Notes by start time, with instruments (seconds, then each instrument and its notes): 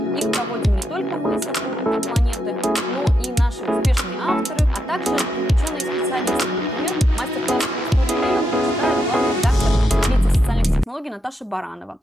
Already playing: wobble bass F#1, ambient pad C#4 F#4 B4 E5 G#5, riser
0.21 wobble bass E1, tine electric piano A3 C#4 E4 G#4, closed hi-hat
0.34 clap, closed hi-hat
0.65 wobble bass A1, kick
0.82 closed hi-hat
1.25 wobble bass A1, tine electric piano A3 C#4 E4 G#4
1.42 cross-stick, closed hi-hat
1.56 clap, closed hi-hat
1.73 cross-stick
1.86 wobble bass F#2, tine electric piano A3 C#4 E4 A4
2.03 closed hi-hat
2.16 wobble bass F#1, kick, closed hi-hat
2.33 closed hi-hat
2.64 wobble bass F#1, tine electric piano A3 C#4 E4 G#4, closed hi-hat
2.77 clap, closed hi-hat
2.94 cross-stick
3.07 kick
3.24 closed hi-hat
3.37 kick, closed hi-hat
3.55 wobble bass F#1
3.68 tine electric piano A3 C#4 E4 G#4
3.85 wobble bass F#1, kick, cross-stick, closed hi-hat
3.98 clap, closed hi-hat
4.28 tine electric piano A3 C#4 E4 A4
4.45 closed hi-hat
4.59 wobble bass C#2, ambient pad F#4, kick, closed hi-hat
4.76 closed hi-hat
5.06 wobble bass B1, tine electric piano B3 C#4 E4 G#4, closed hi-hat
5.19 clap, closed hi-hat
5.50 wobble bass E2, kick
5.67 closed hi-hat
5.80 closed hi-hat
6.10 wobble bass E2
6.27 tine electric piano B3 C#4 E4 G#4, cross-stick, closed hi-hat
6.41 clap, closed hi-hat
6.57 cross-stick
6.71 wobble bass C#2
6.88 closed hi-hat
7.01 wobble bass C#2, kick, closed hi-hat
7.18 closed hi-hat
7.48 wobble bass C#2, tine electric piano B3 C#4 E4 G#4, closed hi-hat
7.62 clap, closed hi-hat
7.79 cross-stick
7.92 kick
8.09 wobble bass C#2, tine electric piano B3 C#4 E4 G#4, closed hi-hat
8.22 tine electric piano B3 C#4 E4 G#4
8.53 tine electric piano B3 C#4 E4 G#4
8.83 tine electric piano B3 C#4 E4 G#4
9.14 tine electric piano B3 C#4 E4 G#4
9.43 wobble bass F#1, tine electric piano A3 C#4 E4 G#4, kick, closed hi-hat, crash, impact
9.59 ambient pad B4, closed hi-hat
9.74 wobble bass A1
9.91 wobble bass F#1, tine electric piano A3 C#4 E4 G#4, closed hi-hat
9.97 ambient pad E5
10.04 clap, closed hi-hat
10.35 kick
10.65 closed hi-hat